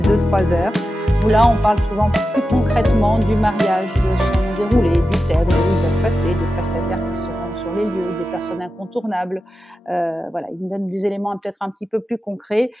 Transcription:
Already playing: B4
0.04 E1 E3 G#3 B3 D#4 E4 G#4 B4, kick, ride
0.38 ride
0.74 finger snap, snare, ride
1.08 G#1, kick, ride
1.29 D#4 G#4 B4 D#5, ride
1.43 kick, ride
1.63 ride
1.77 muted fingered electric bass stroke, kick, ride
2.01 E1
2.14 E5, finger snap, snare, ride
2.34 C#5
2.50 F#1 G#3 B3 D#4 E4 G#4, ride
2.70 D#5
2.85 G1 D3 F3 G3 B3 D4 F4 C#5, kick, ride
2.89 B4
3.21 ride
3.59 E5, finger snap, snare, ride
3.96 B1, kick, ride
4.18 B3 F4 G4 C#5 D5, ride
4.33 kick, ride
4.56 ride
4.71 F1 G3 B3 D4 F4 A4, kick, ride
4.82 B4
4.95 kick
5.12 finger snap, snare, ride
5.34 G1, kick
5.48 F#1 A#2 F#3 A#3 D4 E4, kick, crash
5.52 A#3 E4 A4 A#4 D5

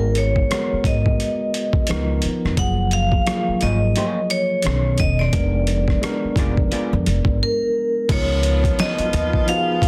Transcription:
Already playing: G#1 G#3 B3 F#4 A#4
0.15 C#5, closed hi-hat
0.36 kick
0.50 G#3 B3 F#4 A#4, cross-stick, closed hi-hat
0.73 muted upright bass stroke
0.84 G#1 D#5, kick, closed hi-hat
1.06 kick
1.20 closed hi-hat
1.54 closed hi-hat
1.73 kick
1.87 C#2 F3 B3, closed hi-hat
1.91 D#4 A#4, cross-stick
2.22 muted upright bass stroke, closed hi-hat
2.45 F2, cross-stick
2.57 F#1 F3 F#3 A#3 G#4 F#5, kick, closed hi-hat
2.91 F5, closed hi-hat
3.12 kick
3.26 F#3 A#3 F4 G#4, cross-stick, closed hi-hat
3.36 A#4
3.48 muted upright bass stroke
3.61 G#1 A#3 F4 G#4 C#5 D#5, closed hi-hat
3.96 A#3 F4 G#4 C#5, closed hi-hat
4.30 C#5, closed hi-hat
4.62 B1 D#3 B3, closed hi-hat
4.66 C#4 A4, cross-stick
4.98 E1 D#5, kick, closed hi-hat
5.19 D5, cross-stick
5.33 F1 G#3 B3 D4 A#4, kick, closed hi-hat
5.67 closed hi-hat
5.88 kick, cross-stick
6.02 G#3 B3 D4 A#4, cross-stick, closed hi-hat
6.25 muted upright bass stroke
6.36 F1 B3 F4 G#4 D5, kick, cross-stick, closed hi-hat
6.57 kick
6.72 B3 F4 G#4 D5, closed hi-hat
6.93 F2
7.06 F1, closed hi-hat
7.25 G#1, kick
7.43 A#4
8.09 C#2 F3 B3 D#4 F4 A#4 C#5, kick, closed hi-hat, crash
8.43 closed hi-hat
8.64 kick, closed hi-hat
8.79 D#5, snare, closed hi-hat
8.98 muted upright bass stroke, closed hi-hat
9.13 D#2, closed hi-hat
9.33 kick
9.47 F3 B3 D#4 F#4 F5, closed hi-hat
9.57 G#4
9.82 kick, closed hi-hat

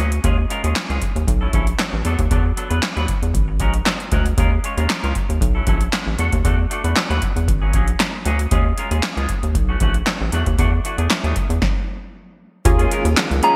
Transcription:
0.00 D2 C#4 G#4
0.12 muted clean electric guitar stroke, closed hi-hat
0.24 D#2 G#3 C#4 F4 G#4, kick, closed hi-hat
0.38 muted clean electric guitar stroke
0.50 G#3 C#4 F4 A#4, closed hi-hat
0.63 D#2 G#3 C#4 F4 G#4, closed hi-hat
0.76 snare, clap, closed hi-hat
0.89 C#2 G#3 C#4 F4 G#4, closed hi-hat
1.02 muted clean electric guitar stroke, kick, closed hi-hat
1.16 D#2, muted clean electric guitar stroke, closed hi-hat
1.28 B1, muted clean electric guitar stroke, kick, closed hi-hat
1.41 F#3 C#4 E4 A4
1.53 A#1 F#3 C#4 E4 A4, kick, closed hi-hat
1.67 muted clean electric guitar stroke, closed hi-hat
1.79 snare, clap, closed hi-hat
1.93 A1, muted clean electric guitar stroke
2.05 E2 F#3 B3 D4 A4, closed hi-hat
2.19 D#2, muted clean electric guitar stroke, kick, closed hi-hat
2.31 E2 F#3 B3 D4 A4, kick, closed hi-hat
2.45 muted clean electric guitar stroke
2.56 F#3 B3 D4 A4, closed hi-hat
2.70 E2 F#3 B3 D4 B4, closed hi-hat
2.82 muted clean electric guitar stroke, snare, clap, closed hi-hat
2.96 D#2 F#3 B3 D4 B4, closed hi-hat
3.08 muted clean electric guitar stroke, kick, closed hi-hat
3.22 E2, muted clean electric guitar stroke, closed hi-hat
3.34 G#1, kick, closed hi-hat
3.48 muted clean electric guitar stroke
3.60 A#1 G#3 C#4 F#4 A#4, kick, closed hi-hat
3.74 muted clean electric guitar stroke, closed hi-hat
3.86 muted clean electric guitar stroke, snare, clap, closed hi-hat
4.00 muted clean electric guitar stroke, closed hi-hat
4.12 D2 G#3 C#4 F#4 A#4, kick, closed hi-hat
4.26 muted clean electric guitar stroke, closed hi-hat
4.38 D#2 G#3 C#4 F4 A#4, kick, closed hi-hat
4.52 muted clean electric guitar stroke
4.64 G#3 C#4 F4 C#5, closed hi-hat
4.77 D#2 G#3 C#4 F4 A#4, closed hi-hat
4.90 muted clean electric guitar stroke, snare, clap, closed hi-hat
5.03 C#2 G#3 C#4 F4 A#4, closed hi-hat
5.15 muted clean electric guitar stroke, kick, closed hi-hat
5.29 D#2, muted clean electric guitar stroke, closed hi-hat
5.41 B1, muted clean electric guitar stroke, kick, closed hi-hat
5.55 F#3 C#4 E4 A4
5.67 A#1 F#3 C#4 E4 A4, kick, closed hi-hat
5.81 muted clean electric guitar stroke, closed hi-hat
5.93 snare, clap, closed hi-hat
6.07 A1, muted clean electric guitar stroke
6.19 E2 A3 D4 F#4 A4, closed hi-hat
6.32 D#2, muted clean electric guitar stroke, kick, closed hi-hat
6.44 E2 A3 D4 F#4 A4, kick, closed hi-hat
6.58 muted clean electric guitar stroke
6.70 A3 D4 F#4 A4, closed hi-hat
6.84 E2 A3 D4 F#4 B4, closed hi-hat
6.96 muted clean electric guitar stroke, snare, clap, closed hi-hat
7.10 D#2 A3 D4 F#4 B4, closed hi-hat
7.22 muted clean electric guitar stroke, kick, closed hi-hat
7.36 E2, muted clean electric guitar stroke, closed hi-hat
7.48 G#1, muted clean electric guitar stroke, kick, closed hi-hat
7.62 F#3 A#3 C#4 G#4
7.73 A#1 F#3 A#3 C#4 G#4, kick, closed hi-hat
7.87 muted clean electric guitar stroke, closed hi-hat
8.00 muted clean electric guitar stroke, snare, clap, closed hi-hat
8.13 muted clean electric guitar stroke
8.25 D2 F#3 A#3 C#4 G#4, closed hi-hat
8.39 muted clean electric guitar stroke, closed hi-hat
8.51 D#2 G#3 C#4 F4 G#4, kick, closed hi-hat
8.65 muted clean electric guitar stroke
8.78 G#3 C#4 F4 A#4, closed hi-hat
8.91 D#2 G#3 C#4 F4 G#4, closed hi-hat
9.03 muted clean electric guitar stroke, snare, clap, closed hi-hat
9.17 C#2 G#3 C#4 F4 G#4, closed hi-hat
9.29 muted clean electric guitar stroke, kick, closed hi-hat
9.43 D#2, muted clean electric guitar stroke, closed hi-hat
9.55 B1, muted clean electric guitar stroke, kick, closed hi-hat
9.69 E3 A3 C#4 F#4
9.80 A#1 E3 A3 C#4 F#4, kick, closed hi-hat
9.94 muted clean electric guitar stroke, closed hi-hat
10.06 snare, clap, closed hi-hat
10.21 A1, muted clean electric guitar stroke
10.32 E2 E3 A3 D4 F#4, closed hi-hat
10.46 D#2, muted clean electric guitar stroke, kick, closed hi-hat
10.58 E2 E3 A3 D4 F#4, kick, closed hi-hat
10.72 muted clean electric guitar stroke
10.84 E3 A3 D4 F#4, closed hi-hat
10.98 E2 E3 A3 D4 G#4, closed hi-hat
11.10 snare, clap, closed hi-hat
11.24 D#2 E3 A3 D4 G#4, closed hi-hat
11.36 muted clean electric guitar stroke, kick, closed hi-hat
11.50 E2, muted clean electric guitar stroke, closed hi-hat
11.62 kick, snare
12.65 D#2 D#3 A#3 C#4 F4 G#4, muted clean electric guitar stroke, kick, closed hi-hat
12.79 G#3 C#4 F4 G#4, closed hi-hat
12.91 G#3 C#4 F4 A#4, closed hi-hat
13.05 D#2, muted clean electric guitar stroke, closed hi-hat
13.17 snare, clap, closed hi-hat
13.31 C#2, muted clean electric guitar stroke, closed hi-hat
13.43 G#3 A#3 C#4 F4 G#4 A#5, closed hi-hat

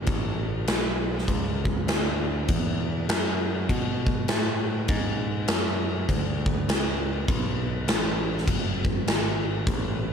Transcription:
0.07 A1, kick, crash
0.68 B1, snare, crash
1.18 snare
1.28 C#2, kick, crash
1.65 kick
1.87 D2, snare, crash
2.48 E2, kick, crash
3.09 F#2, snare, crash
3.69 B2, kick, crash
4.07 kick
4.28 A2, snare, crash
4.88 G#2, kick, crash
5.48 F#2, snare, crash
6.09 D2, kick, crash
6.46 kick
6.69 C#2, snare, crash
7.28 B1, kick, crash
7.88 A1, snare, crash
8.38 snare
8.48 F#1, kick, crash
8.85 kick
9.07 G#1, snare, crash
9.67 A1, kick, crash

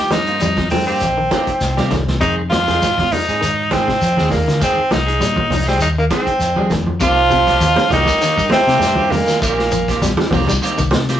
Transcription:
Already playing: G4
0.11 G2 F3 D#4, snare, closed hi-hat, high conga, shekere
0.26 A#3 C4, closed hi-hat
0.40 F2 G3, closed hi-hat, high conga, shekere
0.56 kick, snare, high conga
0.70 G2 F3 C4, open hi-hat, low conga, shekere
0.87 A#3 C4 G4, muted clean electric guitar stroke
1.00 A#1, closed hi-hat, shekere
1.18 D#3
1.31 D#3 A#3 C4 G4, kick, snare, closed hi-hat, high conga, shekere
1.47 kick, closed hi-hat
1.61 C2, snare, closed hi-hat, shekere
1.77 C3 G3 A#3 C4 G4, snare, high conga
1.91 C2 D#3, kick, snare, closed hi-hat, low conga, shekere
2.08 snare, high conga
2.21 F2 C3 D#3 G#3 C4 D#4 G#4, kick, closed hi-hat, shekere
2.50 F4, muted clean electric guitar stroke, snare, closed hi-hat, high conga, shekere
2.68 G#3 C4 G#4, snare, closed hi-hat, low conga
2.82 G#2, snare, closed hi-hat, high conga, shekere
2.98 kick, snare, high conga
3.12 D#4, open hi-hat, low conga, shekere
3.28 G#2 G#3 C4 G#4, closed hi-hat
3.41 D#3, closed hi-hat, shekere
3.71 D#3 G#3 C4 G#4, kick, snare, closed hi-hat, high conga, shekere
3.88 C3, kick, snare
4.01 F3, closed hi-hat, shekere
4.17 D#2 G#3 C4 G#4, snare, high conga
4.30 A#3, kick, snare, open hi-hat, low conga, shekere
4.47 D3 D#3, snare, closed hi-hat
4.60 D#3 G#3 C4 G#4, kick, snare, closed hi-hat, shekere
4.77 muted fingered electric bass stroke
4.91 C2 F3 D#4, snare, closed hi-hat, high conga, shekere
5.06 G#3 G#4, closed hi-hat
5.20 A#2 G3, closed hi-hat, high conga, shekere
5.36 kick, high conga
5.50 C2 F3, open hi-hat, low conga, shekere
5.66 G3 G#3 C4 G#4, snare
5.80 D#2 D#4, closed hi-hat, shekere
5.98 D#3 A#3
6.10 D#3 G#3 C4 G#4, kick, snare, closed hi-hat, high conga, shekere
6.27 kick, closed hi-hat
6.39 F2, closed hi-hat, shekere
6.56 F3 G3 G#3 C4 G#4, high conga
6.70 F2 D#3, kick, snare, closed hi-hat, high conga, low conga, shekere
6.86 high conga
7.00 C2 C3 D#3 F3 A#3 C4 F4 G4, kick, closed hi-hat, shekere
7.30 C3, kick, closed hi-hat, low conga, shekere
7.47 A#3 C4 G4, kick, snare, closed hi-hat, shekere
7.60 D#2, closed hi-hat, high conga, shekere
7.76 snare, high conga
7.90 C2 D#3 A#3 C4 D#4 G4, kick, closed hi-hat, high conga, low conga, shekere
8.05 kick, snare, closed hi-hat, high conga, shekere
8.21 D#3 A#3 C4 G4, muted fingered electric bass stroke, closed hi-hat, shekere
8.38 G2, kick, shekere
8.50 C3 C4, snare, closed hi-hat, high conga
8.67 C3 A#3 C4 G4, snare, closed hi-hat, shekere
8.79 G2, snare, closed hi-hat, low conga, shekere
8.95 G2 C4 G4, high conga
9.00 A#3
9.10 A#2 D#3 A#3, open hi-hat, low conga, shekere
9.27 D#3, snare, closed hi-hat, shekere
9.41 A#1 A#2 D#3 A#3 C4 G4, kick, closed hi-hat, shekere
9.59 snare
9.71 F3, kick, closed hi-hat, shekere
9.88 A#3 C4 G4, kick, snare, closed hi-hat, shekere
10.01 A#1 G3, snare, closed hi-hat, high conga, shekere
10.17 muted fingered electric bass stroke, snare, high conga
10.31 C2 D#3 F3 A#3 C4, kick, open hi-hat, high conga, low conga, shekere
10.35 G4
10.47 G3, kick, high conga, shekere
10.62 D#3 A#3 C4 G4, closed hi-hat, shekere
10.78 C2 D#3, kick, shekere
10.91 C3, snare, closed hi-hat, high conga
11.09 A#3 C4 G4, snare, closed hi-hat, shekere

